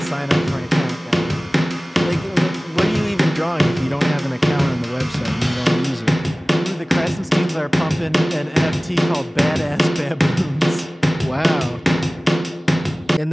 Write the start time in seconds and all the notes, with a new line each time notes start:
0.06 ride
0.31 kick, snare, ride
0.48 kick, ride
0.71 snare, ride
0.89 ride
1.13 kick, snare, ride
1.30 kick, ride
1.54 snare, ride
1.71 ride
1.96 kick, snare, ride
2.12 kick, ride
2.37 snare, ride
2.54 ride
2.78 kick, snare, ride
2.95 kick, ride
3.19 snare, ride
3.36 ride
3.60 kick, snare, ride
3.77 kick, ride
4.01 snare, ride
4.19 ride
4.42 kick, snare, ride
4.59 kick, snare, ride
4.84 ride
5.00 kick, ride
5.14 floor tom
5.25 floor tom, ride
5.42 kick, closed hi-hat, crash
5.66 snare, closed hi-hat
5.84 closed hi-hat
6.07 kick, snare, closed hi-hat
6.25 kick, closed hi-hat
6.49 snare, closed hi-hat
6.66 closed hi-hat
6.91 kick, snare, closed hi-hat
7.07 kick, closed hi-hat
7.31 snare, closed hi-hat
7.49 closed hi-hat
7.73 kick, snare, closed hi-hat
7.91 kick, closed hi-hat
8.14 snare, closed hi-hat
8.31 closed hi-hat
8.56 kick, snare, closed hi-hat
8.73 kick, closed hi-hat
8.97 snare, closed hi-hat
9.15 closed hi-hat
9.38 kick, snare, closed hi-hat
9.56 kick, closed hi-hat
9.79 snare, closed hi-hat
9.96 closed hi-hat
10.21 kick, snare, closed hi-hat
10.37 kick, closed hi-hat
10.61 snare, closed hi-hat
10.79 closed hi-hat
11.03 kick, snare, closed hi-hat
11.20 kick, closed hi-hat
11.45 snare, closed hi-hat
11.61 kick, closed hi-hat
11.86 kick, snare, closed hi-hat
12.03 kick, closed hi-hat
12.26 snare, closed hi-hat
12.45 closed hi-hat
12.68 kick, snare, closed hi-hat
12.85 kick, closed hi-hat
13.09 snare, closed hi-hat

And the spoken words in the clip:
sign up for an account, guy. Like, what, what are you even drawing if you don't have an account on the website and you don't use it? Ooh, the Krassensteins are pumping an NFT called Badass Baboons. Wow. And